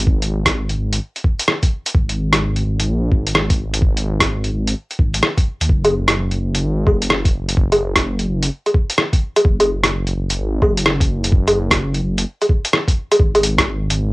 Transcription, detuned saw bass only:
Already playing: G#1
0.77 G#1
1.95 G#1
2.65 G#1
2.88 A#1
3.12 G#1
4.52 G#1
4.99 G#1
5.61 D#2
5.69 F#1
6.40 F#1
6.63 G#1
6.87 F#1
8.27 F#1
9.45 F#1
10.15 F#1
10.39 G#1
10.62 F#1
12.03 F#1
13.20 G#1
13.90 G#1

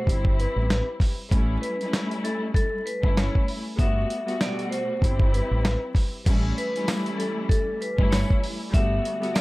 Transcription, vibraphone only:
Already playing: C5
0.39 B4
1.61 B4
2.24 A4
2.55 A4
2.86 B4
3.17 C#5
3.79 E5
4.41 D5
4.70 C5
5.33 B4
6.58 B4
7.18 A4
7.49 A4
7.81 B4
8.11 C#5
8.73 E5
9.34 D5

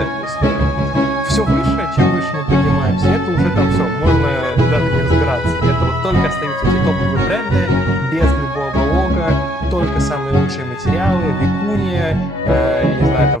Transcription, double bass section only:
0.42 C#2
0.59 C#2
0.76 C#2
0.94 C#2
1.30 C#2
1.47 C#2
1.64 C#2
1.98 F#1
2.51 F#1
2.67 F#1
2.84 F#1
3.01 F#1
3.37 F#1
3.54 F#1
3.72 F#1
4.06 E1
4.58 E1
4.75 E1
4.93 E1
5.10 E1
5.45 E1
5.61 E1
5.79 E1
6.13 F#1
6.64 F#1
6.82 F#1
6.99 F#1
7.16 F#1
7.51 F#1
7.69 F#1
7.87 F#1
8.21 C#2
8.74 C#2
8.92 C#2
9.10 C#2
9.27 C#2
9.62 C#2
9.80 C#2
9.98 C#2
10.33 F#1
10.87 F#1
11.04 F#1
11.22 F#1
11.41 F#1
11.76 F#1
11.93 F#1
12.11 F#1
12.46 C#2
12.81 C#2
12.99 C#2
13.17 C#2

